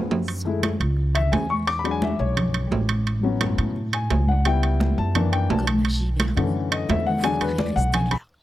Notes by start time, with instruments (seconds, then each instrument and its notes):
Already playing: upright bass F#2
0.11 low conga, low timbale
0.28 high conga, high timbale
0.45 grand piano G#3 A3 E4, high conga
0.63 high conga, high timbale, low timbale
0.80 upright bass C#2, high conga, high timbale
0.98 high conga
1.15 grand piano E5, high conga, high timbale
1.32 upright bass E2, grand piano G#5, high conga, high timbale, low timbale
1.50 grand piano C#6, high conga
1.67 grand piano D6, high conga, high timbale
1.79 grand piano B5
1.84 grand piano F#3 G#3 D4, high conga, high timbale
1.91 grand piano G#5
2.02 grand piano E5, high conga, low timbale
2.19 upright bass B1, grand piano C#5, high conga
2.37 high conga, low conga, high timbale
2.54 high conga, high timbale
2.71 upright bass A1, high conga, low timbale
2.89 high timbale
3.07 high conga, high timbale
3.23 grand piano F#3 B3 C#4, high conga
3.41 high conga, high timbale, low timbale
3.58 upright bass A2, high conga, high timbale
3.76 high conga
3.93 grand piano G#5, high conga, high timbale
4.10 upright bass C#2, high conga, high timbale, low timbale
4.28 grand piano F#5, high conga
4.45 grand piano G3 B3 E4 G5, high timbale
4.63 high conga, high timbale
4.80 high conga, low timbale
4.98 upright bass F#2, grand piano A5, high conga
5.15 grand piano E3 A#3 D4, high conga, low conga, high timbale
5.32 grand piano G5, high conga, high timbale
5.50 upright bass B1, grand piano A5, high conga, low timbale
5.67 high conga, high timbale
5.85 high timbale
6.02 high conga
6.20 high conga, high timbale, low timbale
6.37 upright bass F#2, grand piano D3 E3 A3 C#4, high conga, high timbale
6.54 high conga
6.71 grand piano D#5, high conga, high timbale
6.89 upright bass E2, grand piano E5, high conga, high timbale, low timbale
7.06 grand piano F#5, high conga
7.23 grand piano F#3 G#3 D4 G#5, high conga, high timbale
7.41 grand piano B4, high conga, high timbale
7.58 grand piano D5, high conga, low timbale
7.76 upright bass B1, grand piano F#5, high conga
7.94 grand piano G#5, high conga, low conga, high timbale
8.11 grand piano B5, high conga, low conga, high timbale